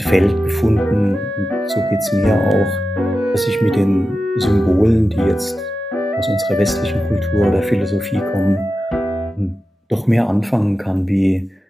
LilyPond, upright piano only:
\new Staff \with { instrumentName = "Upright piano" } { \time 3/4 \tempo 4 = 81 <b e' g'>8 r8 <b e' g'>8 r8 <b e' fis'>8 r8 | <ais cis' fis'>8 r8 <ais cis' fis'>8 r8 <ais cis' fis''>8 r8 | <b e' g'>8 r8 <b e' g'>8 r8 <b e' g'>8 r8 | <b e' g'>8 r8 <b e' fis'>8 r8 <b e' g'>8 r8 |
<b e' g'>8 r2 r8 | }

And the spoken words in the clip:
Feld gefunden, und so geht's mir auch, dass ich mit den Symbolen, die jetzt aus unserer westlichen Kultur oder Philosophie kommen, doch mehr anfangen kann, wie